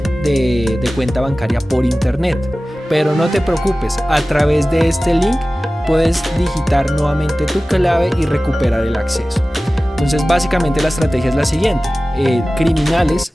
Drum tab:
HH |x-xx--x-x-x----x|x-xx------------|x-xx--x-x-x----x|x-xx-------x--xx|
CP |--------x-------|----------------|--------x-------|------------x---|
SD |------r-o-----r-|------r---------|------r-o-----r-|------r----oo-r-|
BD |o---------o---o-|---o------------|o---------o---o-|----------o--o--|

HH |x-xx--x-x-x----x|----------------|x-xx--x-x-x----x|x-xx-------x--xx|
CP |--------x-------|------------x---|--------x-------|------------x---|
SD |------r-o-----r-|------r-----o-r-|------r-o-----r-|------r----oo-r-|
BD |o---------o---o-|---o------o--oo-|o---------o---o-|----------o--o--|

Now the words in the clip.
de, de cuenta bancaria por internet. Pero no te preocupes, a través de este link puedes digitar nuevamente tu clave y recuperar el acceso. Entonces, básicamente la estrategia es la siguiente. Eh, criminales